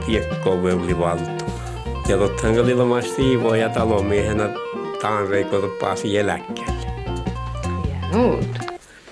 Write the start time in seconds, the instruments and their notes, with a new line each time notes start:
Already playing: fingered electric bass D#2, alto saxophone A#4
0.01 clean electric guitar C5
0.10 nylon-string guitar G3 F4, alto saxophone C5, kick, closed hi-hat
0.22 maracas
0.30 fingered electric bass D#3, clean electric guitar D5, snare, closed hi-hat, low agogo
0.41 clean electric guitar C5
0.51 alto saxophone A4, closed hi-hat
0.69 nylon-string guitar G3 A#3 F4, alto saxophone G4, closed hi-hat, low agogo, maracas
0.79 clean electric guitar A#4
0.89 fingered electric bass D#3, alto saxophone F4, clean electric guitar C5, kick, closed hi-hat
1.08 closed hi-hat, low agogo
1.17 clean electric guitar A#4, maracas
1.27 nylon-string guitar G3 F4, muted nylon-string guitar stroke, snare, closed hi-hat, low agogo
1.37 clean electric guitar A#4
1.47 fingered electric bass A#1, snare, closed hi-hat
1.57 clean electric guitar F4, maracas
1.66 closed hi-hat, low agogo, maracas
1.76 clean electric guitar A4
1.85 fingered electric bass C2, nylon-string guitar G3 A#3 F4, clean electric guitar A#4, closed hi-hat
1.95 clean electric guitar C5
2.04 fingered electric bass A#1, nylon-string guitar F3 C4 F4, clean electric guitar C5, kick, closed hi-hat, low agogo, maracas
2.08 alto saxophone F4
2.24 alto saxophone A#4, clean electric guitar D5, closed hi-hat, low agogo
2.33 clean electric guitar C5
2.43 nylon-string guitar F3 C4 F4, alto saxophone C5, kick, closed hi-hat
2.53 clean electric guitar A#4, maracas
2.62 fingered electric bass A#2, clean electric guitar D5, snare, closed hi-hat, low agogo
2.72 clean electric guitar C5
2.82 alto saxophone A#4, closed hi-hat
3.00 nylon-string guitar F3 C4 F4, alto saxophone A4, closed hi-hat, low agogo, maracas
3.11 clean electric guitar A#4
3.21 fingered electric bass A#2, alto saxophone A#4, clean electric guitar C5, kick, closed hi-hat
3.39 alto saxophone D#5, closed hi-hat, low agogo
3.49 clean electric guitar A#4, maracas
3.59 nylon-string guitar F3 C4 F4, alto saxophone F5, snare, closed hi-hat, low agogo
3.68 clean electric guitar A#4
3.78 fingered electric bass F2, snare, closed hi-hat
3.88 clean electric guitar F4, maracas
3.97 alto saxophone D5, closed hi-hat, low agogo, maracas
4.08 clean electric guitar A4
4.15 fingered electric bass D2, nylon-string guitar F3 C4 F4, clean electric guitar A#4, alto saxophone C5, closed hi-hat
4.27 clean electric guitar C5
4.34 nylon-string guitar G3 A#3 F4, alto saxophone F4, muted clean electric guitar stroke
4.55 alto saxophone A#4, clean electric guitar D5
4.65 clean electric guitar C5
4.72 nylon-string guitar G3 A#3 F4, alto saxophone G4
4.85 clean electric guitar A#4
4.94 clean electric guitar D5
5.04 clean electric guitar C5
5.14 alto saxophone G4
5.30 nylon-string guitar G3 A#3 F4, alto saxophone D#4
5.42 clean electric guitar A#4
5.52 alto saxophone A#4, clean electric guitar C5
5.81 clean electric guitar A#4
5.89 nylon-string guitar G3 A#3 F4
6.01 muted clean electric guitar stroke
6.20 clean electric guitar F4
6.40 clean electric guitar A4
6.48 nylon-string guitar G3 A#3 F4
6.59 clean electric guitar C5
6.67 fingered electric bass A#1, nylon-string guitar F3 C4 F4, clean electric guitar C5, kick, ride, low agogo, maracas
6.78 clean electric guitar A#4
6.87 kick, ride, low agogo
6.97 clean electric guitar G4
7.06 fingered electric bass A#1, nylon-string guitar F3 C4 F4, clean electric guitar A4, ride
7.16 maracas
7.25 fingered electric bass A#1, clean electric guitar A#4, snare, ride, low agogo
7.35 clean electric guitar C5, maracas
7.46 ride
7.55 clean electric guitar D5
7.63 fingered electric bass F2, nylon-string guitar F3 C4 F4, clean electric guitar C5, ride, low agogo, maracas
7.84 fingered electric bass F2, muted clean electric guitar stroke, kick, ride
8.03 clean electric guitar C5, ride, low agogo
8.12 clean electric guitar A#4, maracas
8.21 fingered electric bass A#1, nylon-string guitar F3 C4 F4, ride, low agogo
8.32 clean electric guitar G4
8.40 fingered electric bass A#2, snare, ride, maracas
8.60 clean electric guitar F4, ride, low agogo, maracas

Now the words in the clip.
tiekko veuli valtu. Ja tottahan oli lomas siivooja talomiehenä taan reikot paasi eläkkeelle. Ja nuut.